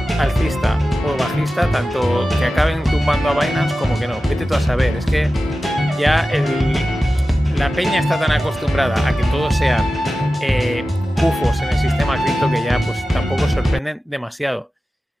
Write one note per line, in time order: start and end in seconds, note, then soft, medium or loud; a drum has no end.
0.00 13.79 F#3 medium
0.00 13.79 C4 medium
0.00 13.79 E4 medium
0.07 0.20 A1 medium
0.07 0.27 F5 medium
0.07 snare loud
0.07 closed hi-hat loud
0.07 tambourine medium
0.23 0.46 D5 medium
0.23 muted clean electric guitar stroke soft
0.23 kick medium
0.36 0.47 C#2 medium
0.36 0.56 F#3 medium
0.36 0.50 C4 loud
0.36 0.50 E4 medium
0.36 0.49 A4 loud
0.36 kick loud
0.36 snare soft
0.36 closed hi-hat medium
0.36 tambourine soft
0.44 0.65 C5 medium
0.51 muted clean electric guitar stroke soft
0.51 tambourine soft
0.63 0.85 D2 loud
0.63 0.82 A4 medium
0.63 kick loud
0.63 closed hi-hat medium
0.63 tambourine medium
0.79 1.00 G#4 medium
0.79 snare soft
0.79 tambourine soft
0.91 1.12 F#3 medium
0.91 1.12 C4 medium
0.91 1.12 E4 loud
0.91 1.12 A4 loud
0.91 kick medium
0.91 closed hi-hat medium
0.91 tambourine medium
1.00 1.21 F#4 medium
1.07 muted fingered electric bass stroke soft
1.07 snare soft
1.19 1.39 F#3 medium
1.19 1.40 C4 loud
1.19 1.40 E4 medium
1.19 1.47 F4 medium
1.19 1.40 A4 loud
1.19 muted fingered electric bass stroke soft
1.19 snare loud
1.19 closed hi-hat loud
1.19 tambourine medium
1.34 1.44 D3 loud
1.47 1.76 F#4 medium
1.47 muted clean electric guitar stroke soft
1.47 closed hi-hat medium
1.47 tambourine medium
1.62 1.72 A2 medium
1.62 1.74 F#3 soft
1.62 1.74 C4 medium
1.62 1.74 E4 medium
1.62 1.74 A4 medium
1.62 kick loud
1.73 1.93 G#4 loud
1.73 closed hi-hat medium
1.73 tambourine medium
1.89 muted fingered electric bass stroke soft
1.89 muted clean electric guitar stroke soft
1.89 snare soft
1.94 2.02 A4 medium
2.02 2.14 F#2 medium
2.02 2.23 F#3 medium
2.02 2.17 C4 medium
2.02 2.16 E4 medium
2.02 2.16 A4 medium
2.02 closed hi-hat medium
2.02 tambourine soft
2.12 2.64 D5 loud
2.17 muted clean electric guitar stroke soft
2.29 2.41 D2 loud
2.29 muted clean electric guitar stroke soft
2.29 snare loud
2.29 closed hi-hat medium
2.29 tambourine medium
2.44 2.56 F#3 medium
2.44 2.57 C4 medium
2.44 2.57 E4 medium
2.44 2.57 A4 medium
2.58 2.69 C#2 medium
2.58 muted clean electric guitar stroke soft
2.58 kick medium
2.58 snare soft
2.58 closed hi-hat medium
2.58 tambourine medium
2.73 muted clean electric guitar stroke soft
2.73 tambourine soft
2.84 3.07 D2 loud
2.84 3.15 F#5 loud
2.84 kick loud
2.84 closed hi-hat medium
2.84 tambourine medium
3.01 snare soft
3.01 tambourine soft
3.12 3.34 F#3 medium
3.12 3.34 C4 medium
3.12 3.34 E4 medium
3.12 3.34 A4 medium
3.12 3.30 A5 loud
3.12 kick loud
3.12 closed hi-hat medium
3.12 tambourine soft
3.28 3.43 F5 medium
3.28 muted fingered electric bass stroke soft
3.28 snare soft
3.41 3.62 F#3 medium
3.41 3.62 C4 medium
3.41 3.62 E4 medium
3.41 3.62 B4 loud
3.41 3.72 F#5 loud
3.41 muted fingered electric bass stroke medium
3.41 snare loud
3.41 closed hi-hat loud
3.41 tambourine medium
3.56 3.66 D3 loud
3.69 3.87 D5 loud
3.69 muted clean electric guitar stroke soft
3.69 open hi-hat medium
3.69 tambourine medium
3.83 3.94 A2 medium
3.83 3.95 F#3 soft
3.83 3.95 C4 medium
3.83 3.95 E4 medium
3.83 3.95 A4 medium
3.83 4.12 F#5 medium
3.83 kick medium
3.95 muted clean electric guitar stroke soft
3.95 closed hi-hat medium
3.95 tambourine medium
4.11 muted clean electric guitar stroke soft
4.11 muted fingered electric bass stroke soft
4.11 snare soft
4.23 4.36 F#2 medium
4.23 4.44 F#3 medium
4.23 4.38 C4 medium
4.23 4.38 E4 medium
4.23 4.37 A4 medium
4.23 kick loud
4.23 closed hi-hat medium
4.23 tambourine soft
4.39 muted clean electric guitar stroke medium
4.39 tambourine soft
4.52 4.63 D2 loud
4.52 snare loud
4.52 closed hi-hat loud
4.52 tambourine loud
4.66 muted clean electric guitar stroke medium
4.66 kick medium
4.79 4.91 C#2 medium
4.79 5.00 F#3 medium
4.79 4.93 C4 medium
4.79 4.93 E4 medium
4.79 4.92 A4 medium
4.79 kick loud
4.79 snare soft
4.79 closed hi-hat medium
4.79 tambourine medium
4.94 muted clean electric guitar stroke soft
4.94 tambourine soft
5.06 5.29 D2 loud
5.06 kick loud
5.06 closed hi-hat medium
5.06 tambourine medium
5.23 snare soft
5.34 5.55 F#3 medium
5.34 5.56 C4 medium
5.34 5.56 E4 medium
5.34 5.56 A4 medium
5.34 kick loud
5.34 closed hi-hat medium
5.34 tambourine medium
5.50 muted fingered electric bass stroke soft
5.50 snare soft
5.50 tambourine soft
5.62 5.83 F#3 medium
5.62 5.83 C4 medium
5.62 5.84 E4 medium
5.62 5.84 A4 medium
5.62 5.79 G#5 loud
5.62 muted fingered electric bass stroke medium
5.62 snare loud
5.62 closed hi-hat loud
5.62 tambourine loud
5.77 5.87 D3 loud
5.77 5.92 F#5 loud
5.90 6.07 D5 medium
5.90 muted clean electric guitar stroke soft
5.90 open hi-hat medium
5.90 tambourine medium
6.05 6.16 A2 medium
6.05 6.17 F#3 soft
6.05 6.17 C4 soft
6.05 6.18 E4 medium
6.05 6.18 A4 medium
6.05 6.33 F#5 loud
6.05 kick loud
6.17 muted clean electric guitar stroke soft
6.17 closed hi-hat medium
6.17 tambourine medium
6.31 6.43 D3 medium
6.31 6.46 D5 medium
6.31 muted clean electric guitar stroke soft
6.31 snare soft
6.44 6.66 F#3 medium
6.44 6.60 C4 medium
6.44 6.60 E4 medium
6.44 6.59 A4 medium
6.44 6.61 F5 medium
6.44 closed hi-hat medium
6.44 tambourine soft
6.60 6.71 D3 medium
6.60 7.16 F#5 medium
6.60 muted clean electric guitar stroke soft
6.60 kick loud
6.73 6.85 A1 medium
6.73 muted clean electric guitar stroke soft
6.73 snare loud
6.73 closed hi-hat loud
6.73 tambourine medium
6.88 7.00 F#3 medium
6.88 7.00 C4 medium
6.88 7.00 E4 medium
6.88 7.01 A4 medium
7.01 7.16 C2 loud
7.01 muted clean electric guitar stroke soft
7.01 kick medium
7.01 snare soft
7.01 open hi-hat medium
7.01 tambourine medium
7.15 7.26 C#2 medium
7.15 muted clean electric guitar stroke soft
7.28 7.50 D2 loud
7.28 kick loud
7.28 closed hi-hat medium
7.28 tambourine medium
7.44 snare soft
7.44 tambourine soft
7.56 7.77 F#3 medium
7.56 7.77 C4 medium
7.56 7.77 E4 medium
7.56 7.77 A4 medium
7.56 kick loud
7.56 closed hi-hat medium
7.56 tambourine medium
7.72 muted fingered electric bass stroke soft
7.72 snare soft
7.84 8.05 F#3 medium
7.84 8.05 C4 medium
7.84 8.05 E4 loud
7.84 8.05 B4 medium
7.84 8.14 A5 loud
7.84 muted fingered electric bass stroke soft
7.84 snare loud
7.84 closed hi-hat loud
7.84 tambourine medium
7.99 8.09 D3 loud
8.11 8.29 F5 loud
8.11 muted clean electric guitar stroke soft
8.11 open hi-hat medium
8.11 tambourine medium
8.26 8.37 A2 loud
8.26 8.38 F#3 soft
8.26 8.39 C4 medium
8.26 8.39 E4 medium
8.26 8.39 A4 medium
8.26 8.42 F#5 loud
8.26 kick loud
8.39 8.67 D5 medium
8.39 muted clean electric guitar stroke soft
8.39 closed hi-hat medium
8.39 tambourine medium
8.54 muted fingered electric bass stroke soft
8.54 muted clean electric guitar stroke soft
8.54 snare soft
8.67 8.79 F#2 medium
8.67 8.88 F#3 medium
8.67 8.81 C4 medium
8.67 8.81 E4 medium
8.67 8.80 A4 medium
8.67 9.25 D5 medium
8.67 kick loud
8.67 closed hi-hat medium
8.67 tambourine medium
8.81 muted clean electric guitar stroke soft
8.81 tambourine soft
8.95 9.06 D2 loud
8.95 snare loud
8.95 closed hi-hat loud
8.95 tambourine loud
9.09 muted clean electric guitar stroke soft
9.09 kick medium
9.22 9.34 C#2 medium
9.22 9.43 F#3 medium
9.22 9.36 C4 loud
9.22 9.36 E4 medium
9.22 9.36 A4 loud
9.22 10.61 A5 loud
9.22 kick loud
9.22 snare soft
9.22 closed hi-hat medium
9.22 tambourine medium
9.37 muted clean electric guitar stroke soft
9.37 tambourine soft
9.50 9.71 D2 loud
9.50 kick loud
9.50 closed hi-hat medium
9.50 tambourine medium
9.66 snare soft
9.66 tambourine soft
9.77 9.98 F#3 medium
9.77 9.98 C4 medium
9.77 9.98 E4 medium
9.77 9.99 A4 medium
9.77 kick loud
9.77 closed hi-hat medium
9.77 tambourine medium
9.93 muted fingered electric bass stroke soft
9.93 snare soft
9.93 tambourine soft
10.04 10.26 F#3 medium
10.04 10.26 C4 loud
10.04 10.26 E4 loud
10.04 10.26 A4 loud
10.04 muted fingered electric bass stroke medium
10.04 snare loud
10.04 closed hi-hat loud
10.04 tambourine loud
10.21 10.30 D3 loud
10.33 muted clean electric guitar stroke soft
10.33 closed hi-hat medium
10.33 tambourine medium
10.48 10.59 A2 medium
10.48 10.60 F#3 soft
10.48 10.60 C4 soft
10.48 10.60 E4 medium
10.48 10.61 A4 medium
10.48 kick loud
10.60 10.87 F#3 medium
10.60 10.87 C4 medium
10.60 10.87 E4 medium
10.60 10.87 A4 medium
10.60 closed hi-hat medium
10.60 tambourine medium
10.76 muted fingered electric bass stroke soft
10.89 11.00 F#2 medium
10.89 muted clean electric guitar stroke soft
10.89 closed hi-hat medium
10.89 tambourine medium
11.04 muted clean electric guitar stroke soft
11.04 tambourine soft
11.17 11.28 D2 loud
11.17 11.61 G#5 loud
11.17 muted clean electric guitar stroke soft
11.17 snare loud
11.17 closed hi-hat loud
11.17 tambourine medium
11.31 11.43 F#3 medium
11.31 11.43 C4 medium
11.31 11.43 E4 medium
11.31 11.43 A4 medium
11.44 11.55 C#2 medium
11.44 muted clean electric guitar stroke soft
11.44 kick medium
11.44 snare soft
11.44 closed hi-hat medium
11.44 tambourine medium
11.59 11.89 F#5 loud
11.59 muted clean electric guitar stroke medium
11.59 tambourine soft
11.71 11.93 D2 loud
11.71 kick loud
11.71 closed hi-hat medium
11.71 tambourine medium
11.87 12.03 F5 loud
11.87 snare soft
11.87 tambourine soft
11.99 12.20 F#3 loud
11.99 12.20 C4 medium
11.99 12.20 E4 medium
11.99 12.20 A4 medium
11.99 12.14 A5 loud
11.99 kick loud
11.99 closed hi-hat medium
11.99 tambourine medium
12.15 12.66 A5 loud
12.15 muted fingered electric bass stroke soft
12.15 snare soft
12.27 12.47 F#3 medium
12.27 12.47 C4 medium
12.27 12.48 E4 medium
12.27 12.48 B4 medium
12.27 muted fingered electric bass stroke medium
12.27 snare loud
12.27 closed hi-hat loud
12.27 tambourine loud
12.42 12.52 D3 loud
12.55 muted clean electric guitar stroke soft
12.55 closed hi-hat medium
12.55 tambourine medium
12.69 12.80 A2 medium
12.69 12.81 F#3 medium
12.69 12.82 C4 medium
12.69 12.82 E4 medium
12.69 12.82 A4 medium
12.69 13.79 F#5 medium
12.69 kick medium
12.82 muted clean electric guitar stroke soft
12.82 closed hi-hat medium
12.82 tambourine medium
12.97 muted clean electric guitar stroke soft
12.97 muted fingered electric bass stroke soft
13.10 13.21 F#2 loud
13.10 13.30 F#3 medium
13.10 13.23 C4 loud
13.10 13.23 E4 loud
13.10 13.23 A4 medium
13.10 kick loud
13.10 closed hi-hat medium
13.10 tambourine medium
13.24 muted clean electric guitar stroke medium
13.38 13.49 D2 loud
13.38 snare loud
13.38 closed hi-hat loud
13.38 tambourine medium
13.52 muted clean electric guitar stroke soft
13.52 kick medium
13.64 13.76 C#2 medium
13.64 13.79 F#3 medium
13.64 13.79 C4 medium
13.64 13.79 E4 loud
13.64 13.78 A4 loud
13.64 kick loud
13.64 snare soft
13.64 closed hi-hat medium
13.64 tambourine medium